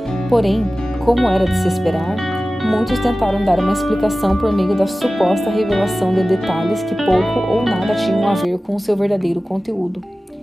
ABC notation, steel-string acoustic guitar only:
X:1
M:4/4
L:1/16
Q:"Swing" 1/4=85
K:Glyd
V:1 name="Steel-string acoustic guitar"
[B,,F,CDF] [CDF] [F,CDF] [CDF] [B,,F,CDF] [CDF]2 [CDF]2 [CDF] [F,CDF] [CDF] [B,,F,CDF]2 [F,CDF]2 | [G,,D,G,B,DG] [G,B,DG] [G,B,DG] [G,B,DG] [G,,D,G,B,DG] [G,B,DG]2 [G,B,DG]2 [G,B,DG] [G,B,DG] [G,B,DG] [G,,D,G,B,DG]2 [G,B,DG]2 | [A,,D,E,A,DG] [E,A,DG] [E,A,DG] [E,A,DG] [A,,D,E,A,DG] [E,A,DG]2 [E,A,DG] [A,,E,G,A,CA] [G,A,CA] [G,A,CA] [G,A,CA] [A,,E,G,A,CA]2 [G,A,A]2 |]